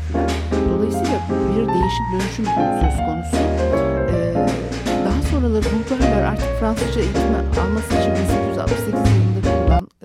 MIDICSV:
0, 0, Header, 1, 5, 480
1, 0, Start_track
1, 0, Tempo, 381437
1, 829, Time_signature, 3, 2, 24, 8
1, 12325, End_track
2, 0, Start_track
2, 0, Title_t, "Grand piano"
2, 0, Program_c, 0, 0
2, 175, Note_on_c, 0, 55, 56
2, 178, Note_on_c, 0, 58, 54
2, 180, Note_on_c, 0, 61, 56
2, 185, Note_on_c, 0, 65, 66
2, 331, Note_off_c, 0, 55, 0
2, 333, Note_off_c, 0, 58, 0
2, 334, Note_off_c, 0, 61, 0
2, 336, Note_off_c, 0, 65, 0
2, 642, Note_on_c, 0, 60, 55
2, 644, Note_on_c, 0, 56, 57
2, 645, Note_on_c, 0, 63, 50
2, 648, Note_on_c, 0, 67, 68
2, 1183, Note_on_c, 0, 77, 62
2, 1267, Note_off_c, 0, 60, 0
2, 1268, Note_off_c, 0, 56, 0
2, 1269, Note_off_c, 0, 63, 0
2, 1270, Note_off_c, 0, 67, 0
2, 1328, Note_off_c, 0, 77, 0
2, 1358, Note_on_c, 0, 80, 61
2, 1527, Note_off_c, 0, 80, 0
2, 1620, Note_on_c, 0, 56, 61
2, 1629, Note_on_c, 0, 60, 57
2, 1633, Note_on_c, 0, 67, 73
2, 1634, Note_on_c, 0, 63, 57
2, 2119, Note_on_c, 0, 81, 84
2, 2236, Note_off_c, 0, 56, 0
2, 2240, Note_off_c, 0, 60, 0
2, 2242, Note_off_c, 0, 67, 0
2, 2243, Note_off_c, 0, 63, 0
2, 2275, Note_off_c, 0, 81, 0
2, 2298, Note_on_c, 0, 82, 85
2, 3020, Note_off_c, 0, 82, 0
2, 3101, Note_on_c, 0, 80, 91
2, 3224, Note_on_c, 0, 56, 57
2, 3230, Note_on_c, 0, 60, 52
2, 3233, Note_on_c, 0, 65, 69
2, 3234, Note_on_c, 0, 62, 53
2, 3246, Note_off_c, 0, 80, 0
2, 3271, Note_on_c, 0, 79, 80
2, 3502, Note_off_c, 0, 56, 0
2, 3506, Note_off_c, 0, 60, 0
2, 3507, Note_off_c, 0, 65, 0
2, 3508, Note_off_c, 0, 62, 0
2, 3548, Note_off_c, 0, 79, 0
2, 3569, Note_on_c, 0, 78, 79
2, 3720, Note_off_c, 0, 78, 0
2, 3754, Note_on_c, 0, 77, 75
2, 4179, Note_off_c, 0, 77, 0
2, 4185, Note_on_c, 0, 55, 55
2, 4189, Note_on_c, 0, 58, 57
2, 4191, Note_on_c, 0, 61, 52
2, 4198, Note_on_c, 0, 65, 60
2, 4219, Note_on_c, 0, 75, 67
2, 4502, Note_off_c, 0, 75, 0
2, 4510, Note_on_c, 0, 72, 76
2, 4649, Note_off_c, 0, 55, 0
2, 4651, Note_off_c, 0, 58, 0
2, 4652, Note_off_c, 0, 61, 0
2, 4656, Note_off_c, 0, 65, 0
2, 4669, Note_on_c, 0, 55, 61
2, 4670, Note_off_c, 0, 72, 0
2, 4678, Note_on_c, 0, 58, 54
2, 4680, Note_on_c, 0, 64, 60
2, 4683, Note_on_c, 0, 61, 55
2, 4697, Note_on_c, 0, 73, 78
2, 4981, Note_off_c, 0, 73, 0
2, 4994, Note_on_c, 0, 72, 76
2, 5149, Note_off_c, 0, 55, 0
2, 5153, Note_off_c, 0, 58, 0
2, 5153, Note_off_c, 0, 72, 0
2, 5154, Note_off_c, 0, 64, 0
2, 5156, Note_off_c, 0, 61, 0
2, 5199, Note_on_c, 0, 74, 72
2, 5368, Note_off_c, 0, 74, 0
2, 5471, Note_on_c, 0, 60, 57
2, 5472, Note_on_c, 0, 56, 65
2, 5473, Note_on_c, 0, 62, 57
2, 5476, Note_on_c, 0, 65, 73
2, 5619, Note_off_c, 0, 56, 0
2, 5619, Note_off_c, 0, 60, 0
2, 5620, Note_off_c, 0, 62, 0
2, 5621, Note_off_c, 0, 65, 0
2, 6119, Note_on_c, 0, 60, 58
2, 6121, Note_on_c, 0, 56, 59
2, 6133, Note_on_c, 0, 62, 52
2, 6133, Note_on_c, 0, 65, 68
2, 6390, Note_off_c, 0, 60, 0
2, 6391, Note_off_c, 0, 56, 0
2, 6397, Note_off_c, 0, 62, 0
2, 6397, Note_off_c, 0, 65, 0
2, 7117, Note_on_c, 0, 70, 58
2, 7541, Note_off_c, 0, 70, 0
2, 7554, Note_on_c, 0, 55, 56
2, 7558, Note_on_c, 0, 58, 55
2, 7565, Note_on_c, 0, 61, 55
2, 7571, Note_on_c, 0, 65, 67
2, 7592, Note_on_c, 0, 75, 79
2, 7828, Note_off_c, 0, 55, 0
2, 7830, Note_off_c, 0, 58, 0
2, 7833, Note_off_c, 0, 61, 0
2, 7836, Note_off_c, 0, 65, 0
2, 8018, Note_off_c, 0, 75, 0
2, 8078, Note_on_c, 0, 73, 68
2, 8501, Note_off_c, 0, 73, 0
2, 8573, Note_on_c, 0, 70, 61
2, 8840, Note_off_c, 0, 70, 0
2, 8987, Note_on_c, 0, 55, 66
2, 8997, Note_on_c, 0, 61, 58
2, 8998, Note_on_c, 0, 58, 61
2, 9007, Note_on_c, 0, 65, 70
2, 9264, Note_off_c, 0, 55, 0
2, 9270, Note_off_c, 0, 58, 0
2, 9270, Note_off_c, 0, 61, 0
2, 9275, Note_off_c, 0, 65, 0
2, 9525, Note_on_c, 0, 70, 73
2, 9945, Note_off_c, 0, 70, 0
2, 9953, Note_on_c, 0, 55, 64
2, 9960, Note_on_c, 0, 58, 52
2, 9963, Note_on_c, 0, 61, 58
2, 9966, Note_on_c, 0, 65, 72
2, 10009, Note_on_c, 0, 75, 84
2, 10228, Note_off_c, 0, 55, 0
2, 10231, Note_off_c, 0, 58, 0
2, 10233, Note_off_c, 0, 61, 0
2, 10234, Note_off_c, 0, 65, 0
2, 10425, Note_on_c, 0, 55, 59
2, 10428, Note_off_c, 0, 75, 0
2, 10430, Note_on_c, 0, 61, 48
2, 10431, Note_on_c, 0, 58, 50
2, 10437, Note_on_c, 0, 65, 65
2, 10481, Note_on_c, 0, 73, 66
2, 10704, Note_off_c, 0, 55, 0
2, 10706, Note_off_c, 0, 61, 0
2, 10707, Note_off_c, 0, 58, 0
2, 10710, Note_off_c, 0, 65, 0
2, 10904, Note_off_c, 0, 73, 0
2, 10962, Note_on_c, 0, 70, 76
2, 11131, Note_off_c, 0, 70, 0
2, 11228, Note_on_c, 0, 56, 59
2, 11231, Note_on_c, 0, 60, 57
2, 11237, Note_on_c, 0, 61, 52
2, 11247, Note_on_c, 0, 65, 66
2, 11378, Note_off_c, 0, 56, 0
2, 11380, Note_off_c, 0, 60, 0
2, 11382, Note_off_c, 0, 61, 0
2, 11387, Note_off_c, 0, 65, 0
2, 11877, Note_on_c, 0, 55, 57
2, 11884, Note_on_c, 0, 58, 50
2, 11890, Note_on_c, 0, 61, 50
2, 11895, Note_on_c, 0, 65, 63
2, 11911, Note_on_c, 0, 73, 64
2, 12150, Note_off_c, 0, 55, 0
2, 12153, Note_off_c, 0, 58, 0
2, 12157, Note_off_c, 0, 61, 0
2, 12159, Note_off_c, 0, 65, 0
2, 12189, Note_off_c, 0, 73, 0
2, 12220, Note_on_c, 0, 77, 90
2, 12325, Note_off_c, 0, 77, 0
2, 12325, End_track
3, 0, Start_track
3, 0, Title_t, "Upright bass"
3, 0, Program_c, 1, 32
3, 0, Note_on_c, 1, 39, 79
3, 775, Note_off_c, 1, 39, 0
3, 826, Note_on_c, 1, 41, 73
3, 1737, Note_off_c, 1, 41, 0
3, 1782, Note_on_c, 1, 36, 68
3, 2232, Note_off_c, 1, 36, 0
3, 2266, Note_on_c, 1, 34, 76
3, 3484, Note_off_c, 1, 34, 0
3, 3535, Note_on_c, 1, 40, 69
3, 3696, Note_off_c, 1, 40, 0
3, 3704, Note_on_c, 1, 39, 84
3, 4615, Note_off_c, 1, 39, 0
3, 4657, Note_on_c, 1, 36, 69
3, 5108, Note_off_c, 1, 36, 0
3, 5138, Note_on_c, 1, 34, 71
3, 6213, Note_off_c, 1, 34, 0
3, 6260, Note_on_c, 1, 41, 56
3, 6402, Note_off_c, 1, 41, 0
3, 6409, Note_on_c, 1, 38, 67
3, 6567, Note_off_c, 1, 38, 0
3, 6581, Note_on_c, 1, 39, 69
3, 7050, Note_off_c, 1, 39, 0
3, 7067, Note_on_c, 1, 37, 75
3, 7346, Note_off_c, 1, 37, 0
3, 7544, Note_on_c, 1, 36, 79
3, 8012, Note_off_c, 1, 36, 0
3, 8023, Note_on_c, 1, 34, 70
3, 8491, Note_off_c, 1, 34, 0
3, 8507, Note_on_c, 1, 36, 83
3, 8974, Note_off_c, 1, 36, 0
3, 8985, Note_on_c, 1, 37, 77
3, 9453, Note_off_c, 1, 37, 0
3, 9461, Note_on_c, 1, 39, 82
3, 9930, Note_off_c, 1, 39, 0
3, 9938, Note_on_c, 1, 41, 91
3, 10409, Note_off_c, 1, 41, 0
3, 10423, Note_on_c, 1, 43, 87
3, 10892, Note_off_c, 1, 43, 0
3, 10900, Note_on_c, 1, 46, 79
3, 11371, Note_off_c, 1, 46, 0
3, 11380, Note_on_c, 1, 44, 88
3, 11851, Note_off_c, 1, 44, 0
3, 11862, Note_on_c, 1, 39, 76
3, 12152, Note_off_c, 1, 39, 0
3, 12325, End_track
4, 0, Start_track
4, 0, Title_t, "Muted upright bass strokes"
4, 7354, Note_on_c, 9, 29, 38
4, 7479, Note_off_c, 9, 29, 0
4, 12170, Note_on_c, 9, 29, 39
4, 12296, Note_off_c, 9, 29, 0
4, 12325, End_track
5, 0, Start_track
5, 0, Title_t, "Drums"
5, 350, Note_on_c, 9, 38, 55
5, 353, Note_on_c, 9, 44, 58
5, 476, Note_off_c, 9, 38, 0
5, 479, Note_off_c, 9, 44, 0
5, 655, Note_on_c, 9, 38, 34
5, 781, Note_off_c, 9, 38, 0
5, 830, Note_on_c, 9, 36, 30
5, 834, Note_on_c, 9, 25, 39
5, 956, Note_off_c, 9, 36, 0
5, 1308, Note_on_c, 9, 38, 54
5, 1310, Note_on_c, 9, 44, 42
5, 1434, Note_off_c, 9, 38, 0
5, 1436, Note_off_c, 9, 44, 0
5, 2274, Note_on_c, 9, 36, 29
5, 2276, Note_off_c, 9, 25, 0
5, 2276, Note_on_c, 9, 25, 38
5, 2400, Note_off_c, 9, 36, 0
5, 2757, Note_on_c, 9, 38, 53
5, 2760, Note_on_c, 9, 44, 51
5, 2883, Note_off_c, 9, 38, 0
5, 2885, Note_off_c, 9, 44, 0
5, 3064, Note_on_c, 9, 38, 35
5, 3190, Note_off_c, 9, 38, 0
5, 3540, Note_on_c, 9, 36, 44
5, 3666, Note_off_c, 9, 36, 0
5, 3712, Note_on_c, 9, 36, 28
5, 3716, Note_off_c, 9, 25, 0
5, 3716, Note_on_c, 9, 25, 43
5, 3838, Note_off_c, 9, 36, 0
5, 4185, Note_on_c, 9, 38, 52
5, 4188, Note_on_c, 9, 44, 44
5, 4311, Note_off_c, 9, 38, 0
5, 4313, Note_off_c, 9, 44, 0
5, 4493, Note_on_c, 9, 38, 35
5, 4619, Note_off_c, 9, 38, 0
5, 5143, Note_off_c, 9, 25, 0
5, 5143, Note_on_c, 9, 25, 39
5, 5146, Note_on_c, 9, 36, 31
5, 5272, Note_off_c, 9, 36, 0
5, 5625, Note_on_c, 9, 38, 56
5, 5628, Note_on_c, 9, 44, 51
5, 5751, Note_off_c, 9, 38, 0
5, 5754, Note_off_c, 9, 44, 0
5, 5931, Note_on_c, 9, 38, 38
5, 6057, Note_off_c, 9, 38, 0
5, 6108, Note_on_c, 9, 38, 51
5, 6111, Note_on_c, 9, 44, 53
5, 6234, Note_off_c, 9, 38, 0
5, 6237, Note_off_c, 9, 44, 0
5, 6415, Note_on_c, 9, 38, 35
5, 6541, Note_off_c, 9, 38, 0
5, 6587, Note_on_c, 9, 36, 23
5, 6591, Note_off_c, 9, 25, 0
5, 6591, Note_on_c, 9, 25, 38
5, 6591, Note_on_c, 9, 38, 35
5, 6713, Note_off_c, 9, 36, 0
5, 6717, Note_off_c, 9, 38, 0
5, 7067, Note_on_c, 9, 36, 23
5, 7067, Note_on_c, 9, 38, 49
5, 7070, Note_on_c, 9, 44, 54
5, 7193, Note_off_c, 9, 36, 0
5, 7193, Note_off_c, 9, 38, 0
5, 7195, Note_off_c, 9, 44, 0
5, 7380, Note_on_c, 9, 38, 35
5, 7506, Note_off_c, 9, 38, 0
5, 7547, Note_on_c, 9, 36, 21
5, 7550, Note_on_c, 9, 38, 40
5, 7673, Note_off_c, 9, 36, 0
5, 7676, Note_off_c, 9, 38, 0
5, 8030, Note_on_c, 9, 36, 19
5, 8033, Note_off_c, 9, 25, 0
5, 8033, Note_on_c, 9, 25, 42
5, 8033, Note_on_c, 9, 38, 36
5, 8156, Note_off_c, 9, 36, 0
5, 8158, Note_off_c, 9, 38, 0
5, 8510, Note_on_c, 9, 36, 17
5, 8515, Note_on_c, 9, 38, 49
5, 8518, Note_on_c, 9, 44, 47
5, 8636, Note_off_c, 9, 36, 0
5, 8641, Note_off_c, 9, 38, 0
5, 8644, Note_off_c, 9, 44, 0
5, 8818, Note_on_c, 9, 38, 36
5, 8944, Note_off_c, 9, 38, 0
5, 8987, Note_on_c, 9, 38, 39
5, 8990, Note_on_c, 9, 36, 22
5, 9112, Note_off_c, 9, 38, 0
5, 9116, Note_off_c, 9, 36, 0
5, 9469, Note_off_c, 9, 25, 0
5, 9469, Note_on_c, 9, 25, 39
5, 9469, Note_on_c, 9, 36, 23
5, 9469, Note_on_c, 9, 38, 36
5, 9595, Note_off_c, 9, 36, 0
5, 9595, Note_off_c, 9, 38, 0
5, 9773, Note_on_c, 9, 38, 33
5, 9899, Note_off_c, 9, 38, 0
5, 9939, Note_on_c, 9, 38, 54
5, 9942, Note_on_c, 9, 44, 48
5, 9946, Note_on_c, 9, 36, 23
5, 10065, Note_off_c, 9, 38, 0
5, 10067, Note_off_c, 9, 44, 0
5, 10072, Note_off_c, 9, 36, 0
5, 10253, Note_on_c, 9, 38, 35
5, 10378, Note_off_c, 9, 38, 0
5, 10420, Note_on_c, 9, 38, 42
5, 10426, Note_on_c, 9, 36, 19
5, 10546, Note_off_c, 9, 38, 0
5, 10551, Note_off_c, 9, 36, 0
5, 10904, Note_off_c, 9, 25, 0
5, 10904, Note_on_c, 9, 25, 37
5, 10904, Note_on_c, 9, 38, 39
5, 10906, Note_on_c, 9, 36, 18
5, 11030, Note_off_c, 9, 38, 0
5, 11032, Note_off_c, 9, 36, 0
5, 11381, Note_on_c, 9, 38, 55
5, 11384, Note_on_c, 9, 44, 44
5, 11385, Note_on_c, 9, 36, 18
5, 11507, Note_off_c, 9, 38, 0
5, 11510, Note_off_c, 9, 44, 0
5, 11511, Note_off_c, 9, 36, 0
5, 11866, Note_on_c, 9, 38, 40
5, 11867, Note_on_c, 9, 36, 22
5, 11992, Note_off_c, 9, 36, 0
5, 11992, Note_off_c, 9, 38, 0
5, 12174, Note_on_c, 9, 36, 56
5, 12299, Note_off_c, 9, 36, 0
5, 12325, Note_off_c, 9, 25, 0
5, 12325, End_track
0, 0, End_of_file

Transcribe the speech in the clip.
falan dolayısıyla bir değişim dönüşüm e, söz konusu. Daha sonraları Bulgarlar artık Fransızca eğitimi alması için 1868 yılında kurulan